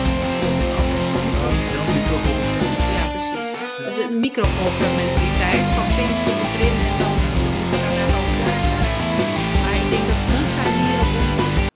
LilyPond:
<<
  \new Staff \with { instrumentName = "Lead electric guitar" } { \time 4/4 \key bes \lydian \tempo 4 = 164 <c' c''>8 <c' c''>2. r8 | <aes aes'>4 <ees' ees''>4 <c' c''>4 <d' d''>4 | <d' d''>4 <bes bes'>8 <b b'>4. r4 | \key g \mixolydian r4 <c' c''>4 <g' g''>4 <f' f''>4 |
<e' e''>8 <e' e''>4 <g' g''>2 r8 | r4 <c' c''>4 <g' g''>4 <f' f''>4 | <e' e''>8 <e' e''>4 <g' g''>2 r8 | r4 <a' a''>4 <b' b''>4 <b' b''>8 <g' g''>8 | }
  \new Staff \with { instrumentName = "Distorted electric guitar" } { \clef bass \time 4/4 \key bes \lydian <f, c f>8 <f, c f>8 <f, c f>8 <f, c f>8 <f, c f>8 <f, c f>8 <f, c f>8 <f, c f>8 | <aes, ees aes>8 <aes, ees aes>8 <aes, ees aes>8 <aes, ees aes>8 <aes, ees aes>8 <aes, ees aes>8 <aes, ees aes>8 <bes, f bes>8 | r1 | \key g \mixolydian <f, c f>8 <f, c f>8 <f, c f>8 <f, c f>8 <g, d g>8 <g, d g>8 <g, d g>8 <g, d g>8 |
<a, e a>8 <a, e a>8 <a, e a>8 <a, e a>8 <g, d g>8 <g, d g>8 <g, d g>8 <g, d g>8 | <f, c f>8 <f, c f>8 <f, c f>8 <f, c f>8 <g, d g>8 <g, d g>8 <g, d g>8 <g, d g>8 | <a, e a>8 <a, e a>8 <a, e a>8 <a, e a>8 <g, d g>8 <g, d g>8 <g, d g>8 <g, d g>8 | <f, c f>8 <f, c f>8 <f, c f>8 <f, c f>8 <g, d g>8 <g, d g>8 <g, d g>8 <g, d g>8 | }
  \new Staff \with { instrumentName = "Distorted electric guitar" } { \clef bass \time 4/4 \key bes \lydian <f, c f>8 <f, c f>8 <f, c f>8 <f, c f>8 <f, c f>8 <f, c f>8 <f, c f>8 <f, c f>8 | <aes, ees aes>8 <aes, ees aes>8 <aes, ees aes>8 <aes, ees aes>8 <aes, ees aes>8 <aes, ees aes>8 <aes, ees aes>8 <bes, f bes>8 | r1 | \key g \mixolydian <f, c f>8 <f, c f>8 <f, c f>8 <f, c f>8 <g, d g>8 <g, d g>8 <g, d g>8 <g, d g>8 |
<a, e a>8 <a, e a>8 <a, e a>8 <a, e a>8 <g, d g>8 <g, d g>8 <g, d g>8 <g, d g>8 | <f, c f>8 <f, c f>8 <f, c f>8 <f, c f>8 <g, d g>8 <g, d g>8 <g, d g>8 <g, d g>8 | <a, e a>8 <a, e a>8 <a, e a>8 <a, e a>8 <g, d g>8 <g, d g>8 <g, d g>8 <g, d g>8 | <f, c f>8 <f, c f>8 <f, c f>8 <f, c f>8 <g, d g>8 <g, d g>8 <g, d g>8 <g, d g>8 | }
  \new Staff \with { instrumentName = "Picked electric bass" } { \clef bass \time 4/4 \key bes \lydian f,,4 f,,4 f,,4 f,,8 f,,8 | aes,,8 aes,,8 aes,,8 aes,,8 ees,8 aes,,8 c,8 bes,,8 | r1 | \key g \mixolydian f,,8 f,,8 f,,8 f,,8 g,,8 g,,8 g,,8 b,,8 |
a,,8 e,8 g,8 a,,8 g,,8 g,,8 g,,8 e,,8 | f,,8 f,,8 f,,8 f,,8 g,,8 g,,8 g,,8 aes,,8 | a,,8 e,8 g,8 a,,8 g,,8 g,,8 g,,8 g,,8 | f,,8 f,,8 f,,8 f,,8 g,,8 g,,8 g,,8 g,,8 | }
  \new DrumStaff \with { instrumentName = "Drums" } \drummode { \time 4/4 <hho bd>8 hho8 <hho sn>8 <hho bd>8 <hho bd>8 hho8 <hho sn>8 <hho bd>8 | <hho bd>8 hho8 <hho sn>8 <hho bd>8 <hho bd>8 hho8 <hho sn>8 <hho bd>8 | <cymc bd>4 r4 r4 r4 | <cymc bd>4 <hho sn>4 <hho bd>8 bd8 <hho sn>8 bd8 |
<hho bd>4 <hho sn>4 <hho bd>8 bd8 <hho sn>8 bd8 | <hho bd>4 <hho sn>4 <hho bd>8 bd8 <hho sn>8 bd8 | <hho bd>4 <hho sn>4 <hho bd>8 bd8 <hho sn>8 bd8 | <cymc bd>4 <hho sn>4 <hho bd>8 bd8 <hho sn>8 bd8 | }
>>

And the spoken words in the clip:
Of noemen jullie dat anders? Microgolf? ja, microgolf. Ja, ja precies. Ja. De, de microgolf-mentaliteit van pink, stop het erin en dan, dan moet het daarna gewoon klaar zijn. Maar ik denk dat moestuinieren ons